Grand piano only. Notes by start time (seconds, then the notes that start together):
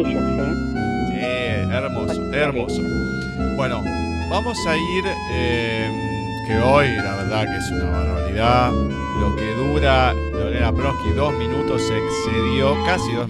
0.01 C2 C3 E3 A#3 C4
0.05 G4
0.74 G1 G2 E3 A#3 C4 G4
0.98 B1 B2 D#3 A3 B3 F#4
1.46 F#1 F#2 D#3 A3 B3 F#4
1.92 B1 B2 E3 G#3 B3
1.96 G#4
2.67 B1 B2 E3 G#3 B3 G#4
2.89 C2 C3 E3 A3 C4 A4
3.38 C2 C3 E3 A3 C4 A4
3.68 C#2
3.74 D2
3.80 D#2 E3
3.84 E2 G#3 B3 B4
4.55 B1 B2 E3 G#3 B3 G#4
5.29 E2 E3 G#3 B3 G#4
5.77 A1 A2 E3 A3 C4 A4
6.51 E1 E2 E3 A3 C4 A4
6.74 A1 A2 F3 A3 C4 G4
7.22 A1 A2 F3 A3 C4 G4
7.52 B1
7.60 C2
7.65 C#2 F3
7.71 D2 D3 C4 D4 A4
8.43 A1 A2 F3 C4 D4 A4
8.66 C#2 C#3 G3 C#4 E4 A4
9.14 C#2 C#3 G3 C#4 E4 A4
9.60 D2 D3 F3 D4 E4
9.64 A4
10.33 A1 A2 F3 D4 E4 A4
10.57 E2 E3 A3 C4 A4
11.04 E2 E3 G#3 B3 G#4
11.51 A1 A2 E3 A3 C4 A4
12.22 E1 E2 E3 A3 C4
12.26 A4
12.95 A1 A2 E3 A3 C4 A4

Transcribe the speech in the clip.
ellos, ¿eh? Sí, hermoso, Cualquiera de hermoso. Bueno, vamos a ir, eh, que hoy la verdad que es una barbaridad. Lo que dura Lorena Pronsky, dos minutos, se excedió, casi dos